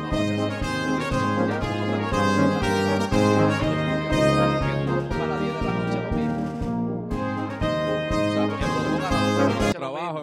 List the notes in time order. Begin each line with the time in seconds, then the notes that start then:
Already playing: D#5
0.11 G#2 D#4 C5 D#5, concert bass drum, snare
0.37 G#3 C4 D#4, snare
0.49 C#4 A#4 C#5, snare
0.61 D#2 C4 G#4 C5, concert bass drum, snare
0.86 G#3 C4 D#4, snare
0.99 C#4 A#4 C#5, snare
1.11 G#2 C4 G#4 C5, concert bass drum, snare, crash
1.36 F3 A#3 C#4, snare
1.48 A#3 G4 A#4, snare
1.60 G#2 G#3 F4 G#4, concert bass drum, snare
1.86 F3 A#3 C#4, snare
1.98 C#4 A#4 C#5
2.11 G2 C4 G#4 C5, concert bass drum, snare
2.35 D#3 A#3 C#4, snare
2.50 snare
2.61 G2 A#3 G4 A#4, concert bass drum, snare
2.86 D#3 A#3 C#4, snare
2.98 A#3 G4 A#4, snare
3.11 G#2 C4 G#4 C5, concert bass drum, snare, crash
3.36 D#3 G#3 C4, snare
3.48 C#4 A#4 C#5, snare
3.60 D#2 D#4 C5 D#5, concert bass drum, snare
3.86 D#3 G#3 C4, snare
4.10 C#2 D#4 C5 D#5, concert bass drum, snare
4.36 F3 A#3 F4, snare
4.48 snare
4.60 C#2 C#4 A#4 C#5, concert bass drum, snare
4.86 F3 A#3 C4 F4 G#4 C5, snare
4.98 snare
5.11 D#2 A#3 G4 A#4, concert bass drum, snare, crash
5.36 G3 A#3 D#4, snare
5.48 snare
5.61 A#1 G3, concert bass drum, snare
5.86 G3 A#3 D#4, snare
5.99 G#3
6.11 D#2 A#3, concert bass drum, snare
6.36 G3 A#3 D#4
6.61 A#1 A#3, concert bass drum, snare
6.86 G3 A#3 D#4
6.99 G#3
7.10 G#2 C4 G#4 C5, concert bass drum, snare, crash
7.35 G#3 C4 D#4, snare
7.48 C#4 A#4 C#5, snare
7.60 D#2 D#4 C5 D#5, concert bass drum, snare
7.85 G#3 C4 D#4, snare
8.10 G#2 D#4 C5 D#5, concert bass drum, snare
8.35 G#3 C4 D#4, snare
8.48 C#4 A#4 C#5, snare
8.61 D#2 C4 G#4 C5, concert bass drum, snare
8.85 G#3 C4 D#4, snare
8.98 C#4 A#4 C#5, snare
9.10 G#2 C4 G#4 C5, concert bass drum, snare, crash
9.36 F3 A#3 C#4, snare
9.47 A#3 G4 A#4, snare
9.60 G#2 G#3 F4 G#4, concert bass drum, snare